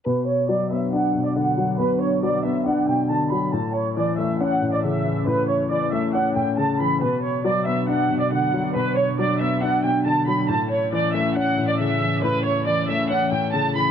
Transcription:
X:1
M:4/4
L:1/16
Q:1/4=138
K:Bm
V:1 name="Violin section"
B2 c2 d2 e2 f3 d f4 | B2 c2 d2 e2 f2 g2 a2 b2 | a2 c2 d2 e2 f3 d e4 | B2 c2 d2 e2 f2 g2 a2 b2 |
B2 c2 d2 e2 f3 d f4 | B2 c2 d2 e2 f2 g2 a2 b2 | a2 c2 d2 e2 f3 d e4 | B2 c2 d2 e2 f2 g2 a2 b2 |]
V:2 name="Analog synth pad" clef=bass
[B,,F,D]16- | [B,,F,D]16 | [A,,E,C]16- | [A,,E,C]16 |
[B,,F,D]16- | [B,,F,D]16 | [A,,E,C]16- | [A,,E,C]16 |]
V:3 name="Grand piano" clef=bass
B,,4 F,2 B,2 D2 B,,2 D,2 F,2 | B,,4 F,2 B,2 D2 B,,2 D,2 F,2 | A,,4 E,2 A,2 C2 A,,2 C,2 E,2 | A,,4 E,2 A,2 C2 A,,2 C,2 E,2 |
B,,4 F,2 B,2 D2 B,,2 D,2 F,2 | B,,4 F,2 B,2 D2 B,,2 D,2 F,2 | A,,4 E,2 A,2 C2 A,,2 C,2 E,2 | A,,4 E,2 A,2 C2 A,,2 C,2 E,2 |]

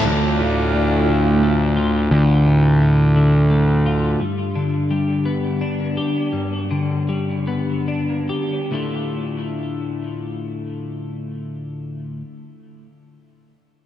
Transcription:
X:1
M:6/8
L:1/8
Q:3/8=54
K:Ddor
V:1 name="Analog synth pad"
[A,Fdf]6 | z6 | z6 | z6 |
z6 | z6 |]
V:2 name="Clean electric guitar" clef=bass
D,, A,, A,, D, A, F | D,, A,, A,, D, A, F | G,, D, G, B, D G | G,, D, G, B, D G |
[D,,A,,D,A,F]6- | [D,,A,,D,A,F]6 |]
V:3 name="Picked electric bass" clef=bass
D,,6 | D,,6 | z6 | z6 |
z6 | z6 |]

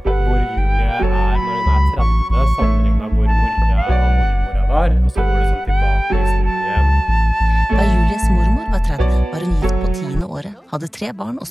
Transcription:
X:1
M:4/4
L:1/16
Q:"Swing 16ths" 1/4=94
K:F#phr
V:1 name="Flute"
f3 g3 a2 b4 c'2 c'2- | c'2 z2 a3 f6- f z2 | f3 g3 a2 a8- | a12 z4 |]
V:2 name="Grand piano"
[G,GAB]6 [F,FAc]8- [F,FAc]2 | [A,Ace]8 [B,Fcd]8 | [G,GAB]6 [F,FAc]8- [F,FAc]2 | [A,Acde]8 [B,Fcd]4 [F,FAc]4 |]
V:3 name="Sub bass" clef=bass
G,,,3 G,,,3 F,,,3 z C,,2 A,,,2 A,,,2 | A,,,3 A,,,3 A,,,2 B,,,2 F,,,2 F,,,2 B,,,2 | G,,,3 G,,,3 F,,,3 z C,,2 A,,,2 A,,,2 | A,,,3 A,,,3 E,,,2 B,,,2 z F,,, F,,, E,,, z D,,, |]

